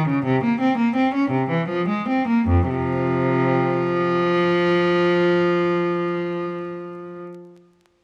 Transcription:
0.08 C#3
0.25 C3
0.44 A#3
0.61 C4
0.78 A#3
0.96 C4
1.14 C#4
1.31 C3
1.50 E3
1.69 F3
1.89 G#3
2.09 C4
2.28 A#3
2.48 F2
2.69 C3 F3

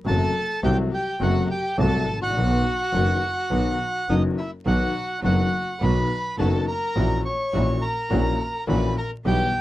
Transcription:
0.06 F#1 F#2 C3 F#3 A3 F#4 A4 A5
0.63 C2 C3 F#3 A3 F#4 G4 G5
0.92 G4 G5
1.21 F#1 F#2 C3 F#3 A3 F#4 F#5
1.50 G4 G5
1.78 C2 C3 F#3 A3 F#4 A4 A5
2.07 A1
2.15 G#1
2.22 A1 F#4 F#5
2.30 A#1
2.36 B1 B2 D#3 F#3 B3 F#4
2.93 F#1 F#2 D#3 F#3 B3 F#4
3.51 B1 B2 D#3 F#3 B3 F#4
4.08 F#1 F#2 D#3 F#3 B3 D#4 F#4 D#5
4.38 E4 E5
4.66 B1 B2 D#3 F#3 B3 D#4 F#4 F#5
5.24 F#1 F#2 D#3 F#3 B3 D#4 F#4 F#5
5.81 B1 B2 D#3 F#3 B3 D#4 F#4 B4 B5
6.38 F#1 F#2 D#3 F#3 B3 D#4 F#4 A4 A5
6.68 A#4 A#5
6.96 A#1 A#2 E3 A#3 C#4 E4 F#4
7.25 C#5 C#6
7.53 A#1 A#2 E3 A#3 C#4 E4 F#4
7.82 A#4 A#5
8.10 A#1 A#2 E3 A#3 C#4 E4 F#4
8.67 A#1 A#2 E3 A#3 C#4 E4 F#4 B4 B5
8.98 A#4 A#5
9.25 B1 B2 E3 G3 B3 E4 G4 G5

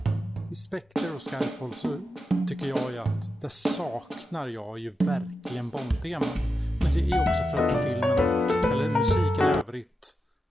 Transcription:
0.06 floor tom, hi-hat pedal
0.36 floor tom
0.96 snare
1.26 snare
1.41 snare, hi-hat pedal
1.71 snare
1.85 high tom
2.16 snare
2.31 mid tom
2.61 snare
2.75 snare, hi-hat pedal
3.06 floor tom
3.65 snare
4.10 snare, hi-hat pedal
5.00 mid tom
5.45 snare, hi-hat pedal
5.76 snare
5.91 kick
6.21 snare
6.35 A1, ride
6.81 C#2, snare, hi-hat pedal, ride
7.12 F#5, kick
7.26 E2 E5, ride
7.57 B3 D4 F4 A4 D#5
7.71 G2 D5, ride
8.02 C#5
8.17 F2 B3 D4 F4 A4 B4, hi-hat pedal, ride
8.48 A4, snare, ride
8.62 A2 B4, ride
8.95 A#4
9.08 F#2 A4, ride
9.38 A3 C#4 E4 F#4 G#4
9.52 E2, hi-hat pedal, ride

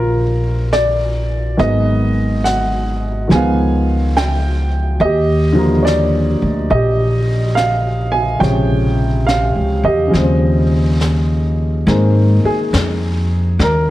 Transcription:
Already playing: A#1 F3 G3 A#3 D4 F4 A#4 C5 D5
0.73 D5, snare, hi-hat pedal
1.57 G#1 D#3 F#3 G#3 B3 D#5, brush sweep, snare
1.63 B4
2.44 F#5, snare, hi-hat pedal
3.28 C#2 D#3 F3 G#5, brush sweep, snare
3.32 G#3 B3 F5
4.17 G5, snare, hi-hat pedal
5.00 D#2 D#5, brush sweep
5.05 G4
5.52 D3 F3 G3
5.58 A#3
5.83 C#5 D5
5.87 snare, hi-hat pedal
6.42 D2
6.70 A#1 D#5, brush sweep
6.75 G4
7.55 F5, snare, hi-hat pedal
8.12 G#5
8.39 A#1 C3 C#3 F3 G#3 C#5 G5, brush sweep, snare
9.27 F5, snare, hi-hat pedal
9.55 C#2
9.83 E2 D#5
9.88 G4
10.07 C#3
10.11 D#2 F3 G3, brush sweep, snare
10.18 C4
11.01 snare, hi-hat pedal
11.87 G#2 D#3 G#3 A#3 C4, brush sweep, snare
12.44 G#4, muted upright bass stroke
12.73 F2, snare, hi-hat pedal
13.59 D#2 A#4, brush sweep, snare

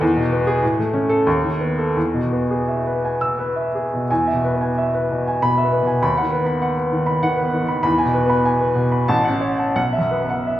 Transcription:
0.01 E2
0.16 B2
0.32 B3
0.47 G#4
0.62 A2
0.79 A3
0.94 C#4
1.09 A4
1.27 D#2
1.44 D#3
1.60 B3
1.79 A4
1.96 E2
2.14 B2
2.32 B3
2.51 G#4
2.68 E5
2.86 B4
3.05 G#5
3.21 E6
3.39 B4
3.56 E5
3.75 G#4
3.94 B2
4.10 E2 G#5
4.27 E5
4.34 B2
4.44 B4
4.56 B3
4.61 G#5
4.78 E5
4.94 B4
5.11 B2
5.27 G#5
5.42 B2 B5
5.58 E5
5.64 B3
5.72 B4
5.83 B2
5.87 G#5
6.02 D#2 B5
6.17 F#5
6.22 D#3
6.32 B4
6.44 B3 B5
6.62 F#5
6.77 B4
6.92 D#3
7.06 B5
7.23 D#3 F#5
7.37 B4
7.42 B3
7.53 D#3
7.63 D#3
7.68 B5
7.83 E2 B5
7.98 G#5
8.05 B2
8.14 B4
8.26 B3 B5
8.45 G#5
8.60 B4
8.75 B2
8.92 B5
9.08 A1 A5
9.24 F#5
9.29 C#4
9.41 C#5
9.58 A5
9.76 B1 F#5
9.93 E5
9.98 F#2
10.11 B4
10.23 B3
10.30 F#5
10.47 E5

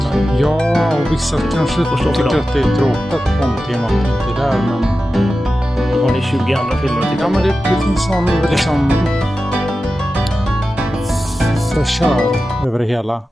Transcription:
Already playing: D3 G3 G4
0.12 B1 D3 G3 B3 D4 G4
0.28 G3 B3 G4
0.43 A1 A2 A3
0.59 G5
0.75 E3 A3 C#4 E4 G4 F#5
0.91 C#4 F5
1.05 E1 E2 E4 E5
1.22 A3 D5
1.37 E3 A3 C#4 E4 C#5
1.53 C#4 E4 B4
1.68 B1 B2 B3 D5
1.85 B3 B4
2.00 C#2 F#3 B3 D4 F#4 C#5
2.16 B3 D4 F#4 D5
2.31 B1 F#2 D4 D5
2.48 B3 B4
2.63 A1 F#3 B3 D4 F#4 C#5
2.78 D4 A#4
2.94 G1 G2 G3 B4
3.11 D4 C#5
3.25 D2 D3 G3 B3 G4 D5
3.41 B3 G4 D#5
3.57 C#2 D3 D4 D5
3.73 G3 B4
3.88 B1 D3 G3 B3 G4 A4
4.04 B3 D4 G4 B4
4.19 A1 A2 G3 C#5
4.36 E4
4.51 E3 G3 C#4 E4 G4
4.67 C#4 E4
4.82 G1 E2 E4
4.99 G3
5.14 A1 E3 G3 C#4 E4
5.29 C#4 E4
5.45 B1 B2 B3
5.62 D4
5.76 F#3 B3 D4 F#4
5.92 B3 D4 F#4
6.08 F#2 B2 D4 B5
6.24 B3
6.39 C#3 B3
6.56 D4 C#6
6.71 D2 D3 D4 D6
6.87 D4 C#6
7.01 F#3 A3 D4 E4 D5 F#5 B5
7.17 D4 E4 A#5
7.33 C#2 A2 D4 A5
7.49 A3 G5
7.64 B1 F#3 A3 D4 E4 D5 F#5 B5
7.80 A3 D4 E4 D6
7.96 A1 A2 E4 C#6
8.12 C#4 B5
8.27 C#2 E3 A3 C#4 E4 G4 C#5 A5
8.43 C#4 E4 G5
8.58 B1 E2 G4 F#5
8.75 A3
8.89 A1 E3 A3 C#4 E4 C#5 A5
9.05 A3 C#4 E4 E5
9.21 G1 G2 B3 D5
9.37 G3 C#5
9.52 D3 G3 B3 G4 B4 D5 G5
9.68 G3 B3 G4 A4
9.83 C#2 F#2 D4 B4
9.99 G3 C#5
10.14 B1 G2 B3 G4 D5 G5
10.31 D4 D#5
10.46 A1 A2 C#4 C#5
10.62 A3 A4
10.77 F#1 E3 A3 C#4 E4 G4 C#5 A5
10.93 A3 C#4 E4
11.09 G1 E2 E4
11.25 A3
11.40 A1 E3 A3 C#4 E4 C#5 G5 A5
11.56 C#4 E4 F5
11.71 B1 B2 B3 F#5
11.87 G5
12.02 F#3 B3 D4 F#4 D5 F#5 A5
12.18 B3 D4 F#4 B5
12.33 B1 F#2 D4 D6
12.49 B3 B5

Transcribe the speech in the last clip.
Men Ja, och vissa kanske tycker dem. att det är tråkigt att Bond-temat inte är där, men... då har ni 20 andra filmer att titta Ja, på. men det, det finns någon liksom fräschör över det hela.